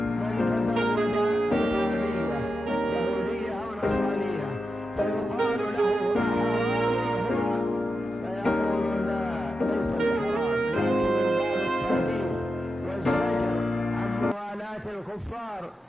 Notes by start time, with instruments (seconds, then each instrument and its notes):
Already playing: upright piano A#1 A#2 G#3 A#3 D4 F4 A#4
0.37 upright piano G#3 A#3 D4 F4 C5
0.76 horn section A#4
0.95 horn section G#4
1.13 horn section G#4
1.50 upright piano D#2 D#3 F#3 A#3 C#4 D#4 A#4, horn section A#3 C#4 G4
1.57 upright piano G3
1.88 horn section G4
2.28 horn section G#4
2.67 upright piano G3 A#3 C#4 D#4 C#5, horn section C#4 G4 A#4
3.83 upright piano G#1 G#2 G#3 C4 D#4 G4 A#4
3.91 upright piano C5
4.98 upright piano G#3 C4 D#4 G4 D#5
5.39 horn section A#4
5.58 horn section G#4
5.78 horn section G#4
6.15 upright piano A#1 A#2 G#3 A#3 D4 F4 A#4, horn section D4 F4 A#4
7.29 upright piano G#3 A#3 D4 F4 G#4
7.37 upright piano A#4
8.44 upright piano D#2 D#3 G3 A#3 C#4 D#4 A#4
9.59 upright piano G3 A#3 C#4 D#4 A#4
9.99 horn section A#4
10.17 horn section G#4
10.36 horn section A#4
10.74 upright piano G#1 G#2 G#3 C4 D#4 F4 C5, horn section D#4 F4 C5
11.89 upright piano F1 F2 A3 C4 D#4 F4 B4
11.97 upright piano C5
13.05 upright piano A#1 A#2 A#3 D4 F4 A4 C#5
13.13 upright piano D5
14.21 upright piano A#3 D4 F4 A4 D5